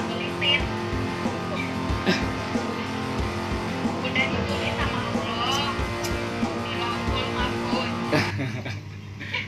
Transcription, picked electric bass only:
Already playing: F1
0.27 F1
0.61 F1
0.93 F1
1.10 F1
1.25 F1
1.58 F1
1.75 F1
1.90 F1
2.07 F1
2.22 C2
2.40 F1
2.56 F1
2.88 F1
3.20 F1
3.52 F1
3.68 F1
3.84 F1
4.18 F1
4.33 A#1
4.49 A#1
4.64 A#1
4.81 F1
4.98 A#1
5.14 A#1
5.47 A#1
5.79 A#1
6.11 A#1
6.28 A#1
6.44 A#1
6.75 A#1
6.92 A#1
7.08 A#1
7.24 A#1
7.40 F1
7.56 A#1
7.72 A#1
8.06 A#1

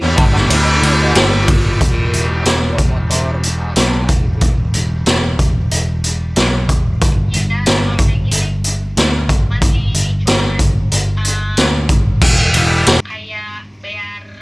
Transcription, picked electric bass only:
Already playing: E2
0.18 G1
0.50 D2
0.82 D2
1.16 G1
1.48 G1
1.81 E1
2.14 E1
2.46 E1
2.79 E1
3.12 E1
3.77 B1
4.09 E1
4.41 E1
4.75 E1
5.07 E1
5.39 E1
5.73 E1
6.37 B1
6.69 E1
7.02 G1
7.35 G1
7.68 G1
7.99 G1
8.32 G1
8.97 D2
9.29 G1
9.61 G1
9.95 G1
10.27 G1
10.60 G1
10.93 G1
11.58 D2
11.89 G1
12.22 E1
12.55 E1
12.87 E1

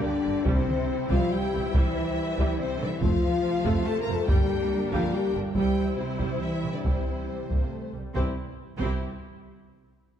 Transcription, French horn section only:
0.03 D4
0.47 C4
1.10 F4
1.33 G4
1.75 E4
2.58 C4
2.79 D4
2.89 E4
3.01 F4
3.86 A4
4.00 A#4
4.15 A4
4.28 G4
4.92 F4
5.14 G4
5.57 G4
5.99 C4
6.42 E4
6.74 D4
6.85 C4
8.16 C4

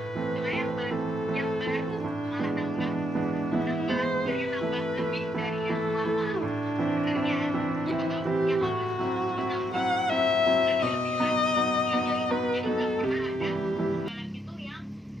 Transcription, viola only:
Already playing: B4
0.91 A4
2.04 D4
3.52 E4
3.89 C5
4.28 B4
5.34 A4
6.41 D4
7.87 E4
8.25 G4
8.63 F#4
9.74 F#5
10.10 E5
10.82 D#5
12.31 B4
12.65 A4
13.04 G4

